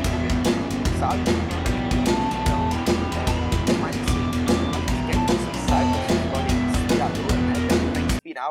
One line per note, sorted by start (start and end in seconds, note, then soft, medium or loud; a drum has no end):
0.00 0.26 E5 loud
0.04 0.23 E1 medium
0.04 0.27 E2 medium
0.04 0.27 B2 medium
0.04 kick medium
0.04 ride loud
0.29 0.41 E1 medium
0.29 0.44 E2 medium
0.29 0.44 B2 medium
0.29 kick medium
0.29 ride medium
0.44 0.63 G1 medium
0.44 0.67 E2 medium
0.44 0.68 C#3 medium
0.44 snare loud
0.44 ride loud
0.70 0.81 G1 medium
0.70 0.84 E2 medium
0.70 0.84 C#3 medium
0.70 ride medium
0.85 1.04 E1 loud
0.85 1.08 E2 medium
0.85 1.08 B2 medium
0.85 kick loud
0.85 ride loud
1.10 1.21 E1 medium
1.10 1.24 E2 medium
1.10 1.24 B2 medium
1.10 ride medium
1.25 1.44 E1 loud
1.25 1.48 E2 medium
1.25 1.49 C#3 medium
1.25 snare loud
1.25 ride medium
1.50 1.61 E1 medium
1.50 1.64 E2 medium
1.50 1.65 C#3 medium
1.50 1.65 D5 medium
1.50 1.65 G5 medium
1.50 ride medium
1.65 1.85 B1 medium
1.65 1.88 E2 medium
1.65 1.89 B2 loud
1.65 1.89 D5 medium
1.65 1.90 G5 medium
1.65 kick medium
1.65 ride medium
1.91 2.02 B1 medium
1.91 2.05 E2 medium
1.91 2.05 B2 medium
1.91 2.05 D5 medium
1.91 2.06 G5 medium
1.91 kick medium
1.91 ride medium
2.06 2.25 B1 medium
2.06 2.29 E2 medium
2.06 2.29 C#3 medium
2.06 2.30 E5 medium
2.06 2.31 A5 loud
2.06 snare loud
2.06 ride loud
2.20 snare soft
2.31 2.43 B1 medium
2.31 2.44 E2 medium
2.31 2.45 C#3 medium
2.31 2.45 E5 medium
2.31 2.46 A5 loud
2.31 ride medium
2.45 2.76 E1 medium
2.45 2.69 E2 loud
2.45 2.69 B2 loud
2.45 2.70 E5 medium
2.45 2.71 A5 medium
2.45 kick loud
2.45 ride loud
2.71 2.85 E2 medium
2.71 2.85 B2 medium
2.71 2.85 G5 medium
2.71 2.85 B5 medium
2.71 ride medium
2.86 3.05 E1 loud
2.86 3.09 E2 medium
2.86 3.09 C#3 loud
2.86 3.10 G5 medium
2.86 3.11 B5 medium
2.86 snare loud
2.86 ride loud
3.11 3.23 E1 medium
3.11 3.25 E2 medium
3.11 3.25 C#3 medium
3.11 3.26 G5 medium
3.11 3.27 B5 medium
3.11 ride medium
3.26 3.46 E1 medium
3.26 3.49 E2 medium
3.26 3.50 B2 medium
3.26 3.67 B5 loud
3.26 kick medium
3.26 ride loud
3.51 3.63 E1 medium
3.51 3.65 E2 medium
3.51 3.66 B2 medium
3.51 kick medium
3.51 ride medium
3.67 3.86 G1 medium
3.67 3.90 E2 medium
3.67 3.90 C#3 medium
3.67 snare loud
3.67 ride loud
3.92 4.03 G1 medium
3.92 4.06 E2 medium
3.92 4.06 C#3 medium
3.92 ride medium
4.07 4.26 E1 loud
4.07 4.30 E2 medium
4.07 4.30 B2 loud
4.07 4.32 D6 loud
4.07 kick loud
4.07 ride loud
4.32 4.43 E1 medium
4.32 4.45 E2 medium
4.32 4.46 B2 medium
4.32 ride medium
4.47 4.66 E1 medium
4.47 4.70 E2 medium
4.47 4.70 C#3 medium
4.47 4.72 D6 loud
4.47 snare loud
4.47 ride loud
4.71 4.83 E1 medium
4.71 4.86 E2 medium
4.71 4.87 C#3 medium
4.71 4.88 B5 medium
4.71 ride medium
4.87 5.07 B1 medium
4.87 5.10 E2 medium
4.87 5.10 B2 medium
4.87 5.13 A#5 loud
4.87 kick medium
4.87 ride loud
5.12 5.24 B1 medium
5.12 5.26 E2 medium
5.12 5.26 B2 medium
5.12 5.28 A5 medium
5.12 kick medium
5.12 ride medium
5.27 5.46 B1 loud
5.27 5.50 E2 medium
5.27 5.51 C#3 medium
5.27 5.53 B5 medium
5.27 snare loud
5.27 ride loud
5.42 snare soft
5.52 5.64 B1 medium
5.52 5.66 E2 medium
5.52 5.67 C#3 medium
5.52 5.68 A#5 loud
5.52 ride medium
5.67 5.98 E1 loud
5.67 5.90 E2 medium
5.67 5.91 B2 medium
5.67 5.93 A5 loud
5.67 kick loud
5.67 crash loud
5.93 6.06 E2 medium
5.93 6.07 B2 medium
5.93 6.08 G5 medium
5.93 ride medium
6.08 6.27 E1 medium
6.08 6.31 E2 medium
6.08 6.31 C#3 medium
6.08 6.33 E5 medium
6.08 snare loud
6.08 ride medium
6.33 6.44 E1 medium
6.33 6.46 E2 medium
6.33 6.47 C#3 medium
6.33 6.48 G5 medium
6.33 ride medium
6.48 6.67 E1 medium
6.48 6.71 E2 medium
6.48 6.71 B2 medium
6.48 6.73 E5 medium
6.48 kick medium
6.48 ride loud
6.74 6.85 E1 medium
6.74 6.87 E2 medium
6.74 6.88 B2 medium
6.74 6.88 D5 loud
6.74 kick medium
6.74 ride medium
6.88 7.07 G1 medium
6.88 7.11 E2 medium
6.88 7.12 C#3 medium
6.88 7.13 B4 loud
6.88 snare loud
6.88 ride loud
7.04 snare soft
7.13 7.25 G1 medium
7.13 7.27 E2 medium
7.13 7.27 C#3 medium
7.13 7.29 D5 loud
7.13 ride medium
7.28 7.48 E1 loud
7.28 7.51 E2 medium
7.28 7.51 B2 loud
7.28 7.53 B4 medium
7.28 kick loud
7.28 ride loud
7.54 7.65 E1 medium
7.54 7.67 E2 medium
7.54 7.68 B2 medium
7.54 7.69 A#4 medium
7.54 ride medium
7.69 7.88 E1 medium
7.69 7.91 E2 medium
7.69 7.92 C#3 loud
7.69 8.06 B4 loud
7.69 snare loud
7.69 ride loud
7.94 8.05 E1 loud
7.94 8.08 E2 medium
7.94 8.08 C#3 medium
7.94 ride medium
8.09 8.19 B1 medium
8.09 8.19 E2 medium
8.09 8.19 B2 medium
8.09 kick medium
8.09 ride loud